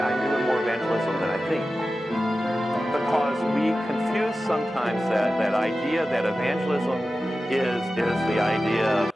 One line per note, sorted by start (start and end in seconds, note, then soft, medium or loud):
0.00 0.18 G1 medium
0.00 2.11 A2 medium
0.00 0.55 D3 medium
0.00 0.37 C4 medium
0.00 0.81 F#4 medium
0.00 0.19 G4 medium
0.00 0.23 G4 medium
0.00 0.18 C5 medium
0.00 0.18 E5 medium
0.00 0.18 A5 medium
0.00 0.83 F#6 medium
0.17 0.49 F#1 medium
0.17 0.68 E4 medium
0.17 0.80 A4 medium
0.17 1.16 B4 medium
0.17 1.43 D5 medium
0.17 1.44 A5 medium
0.22 0.56 A4 medium
0.49 0.79 E1 medium
0.49 1.00 A4 medium
0.55 0.86 B4 medium
0.80 1.12 E1 medium
0.80 1.15 C3 medium
0.80 1.13 E3 soft
0.80 1.44 E4 medium
0.80 1.43 B4 medium
0.80 1.04 C5 medium
0.80 1.04 E5 medium
0.80 1.45 E6 medium
0.85 1.15 A4 medium
1.12 1.44 G1 medium
1.12 1.45 D3 medium
1.12 1.65 C4 soft
1.17 1.49 G4 medium
1.44 1.77 F#1 medium
1.44 2.12 E3 medium
1.44 1.98 E4 medium
1.44 1.83 F#4 medium
1.44 2.06 A4 medium
1.44 2.11 A4 medium
1.44 2.11 C5 medium
1.44 2.11 E5 medium
1.79 2.10 G1 medium
1.79 2.12 E4 medium
1.79 2.11 A4 soft
2.10 2.43 A1 medium
2.10 2.42 A2 medium
2.10 4.09 F3 medium
2.10 3.37 F4 medium
2.10 2.53 F4 medium
2.10 3.35 A4 medium
2.10 2.74 A4 medium
2.10 2.74 C5 medium
2.10 2.74 F5 soft
2.10 3.36 F5 medium
2.43 2.74 B1 soft
2.43 2.73 C4 medium
2.43 2.95 C4 soft
2.43 2.77 C6 medium
2.74 3.07 D2 soft
2.74 3.40 B3 medium
2.74 3.27 F4 soft
2.74 3.08 G4 medium
2.74 3.10 D5 medium
2.74 3.41 D5 soft
2.74 3.39 G5 soft
2.74 3.42 B5 medium
3.07 3.39 C2 soft
3.07 4.08 F4 soft
3.07 3.60 A4 soft
3.07 3.39 C5 soft
3.38 3.72 F2 soft
3.38 3.73 A2 soft
3.38 4.44 A3 medium
3.38 4.82 A4 soft
3.38 4.80 A4 soft
3.38 3.73 C5 soft
3.38 4.09 C5 soft
3.38 4.07 F5 soft
3.38 4.80 F5 soft
3.38 4.45 A5 medium
3.73 4.08 E2 soft
3.73 4.31 C4 soft
3.73 4.12 B4 soft
4.09 4.45 D2 soft
4.09 4.83 F3 soft
4.09 4.68 F4 soft
4.09 4.47 A4 soft
4.09 4.46 A4 soft
4.09 4.83 C5 soft
4.09 4.82 F5 soft
4.45 4.82 C2 soft
4.45 4.81 G3 medium
4.45 4.83 A4 soft
4.45 4.86 A4 soft
4.45 4.84 C5 soft
4.45 4.81 G5 soft
4.81 5.19 B1 soft
4.81 5.20 B1 soft
4.81 6.37 E3 soft
4.81 5.58 G3 medium
4.81 5.51 E4 soft
4.81 5.56 B4 soft
4.81 7.61 B4 medium
4.81 6.37 B4 soft
4.81 5.56 E5 soft
4.81 6.35 E5 soft
4.81 6.39 E5 soft
4.81 5.60 G5 medium
5.19 5.58 G1 soft
5.19 5.83 B3 soft
5.57 5.97 F#1 soft
5.57 7.60 F#3 soft
5.57 6.21 E4 soft
5.57 6.35 B4 soft
5.57 5.96 C5 medium
5.57 6.35 E5 soft
5.57 7.61 F#5 soft
5.96 6.37 A1 soft
5.96 6.37 B4 soft
5.96 6.79 B4 soft
6.36 6.77 B1 soft
6.36 6.79 B1 soft
6.36 7.57 B2 medium
6.36 7.60 D#3 soft
6.36 7.20 B4 soft
6.36 7.60 B4 soft
6.36 7.21 D#5 soft
6.36 7.22 D#5 soft
6.40 7.78 D#5 soft
6.79 7.21 G1 soft
6.79 7.45 B3 soft
6.79 7.61 A4 soft
7.20 7.61 F#1 soft
7.20 7.93 F#3 medium
7.20 7.83 D#4 soft
7.20 7.94 F#5 medium
7.61 7.97 A1 soft
7.61 7.98 G4 soft
7.61 7.98 B4 soft
7.95 9.10 E1 medium
7.95 8.97 E2 medium
7.95 9.10 E2 medium
7.95 8.65 G3 medium
7.95 8.63 G3 soft
7.95 9.10 G3 medium
7.95 8.63 B3 soft
7.95 9.10 E4 medium
7.95 8.31 E4 medium
7.95 9.10 B4 medium
7.95 8.64 B4 soft
7.95 8.33 G6 medium
8.00 8.68 G5 medium
8.15 8.43 E4 soft
8.31 8.60 G3 soft
8.31 8.67 G4 medium
8.31 8.65 E6 medium
8.51 8.78 E4 soft
8.65 9.10 E3 soft
8.65 9.00 A3 medium
8.65 9.10 C4 soft
8.65 8.94 G4 soft
8.65 9.10 G4 soft
8.65 9.10 E5 soft
8.65 9.01 A5 medium
8.65 9.10 D6 medium
8.85 9.10 E4 soft
8.99 9.10 G3 medium
8.99 9.10 F#4 soft
8.99 9.10 G5 medium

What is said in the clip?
I'm doing more evangelism than I think. Because we confuse sometimes that, that idea that evangelism is, is the idea,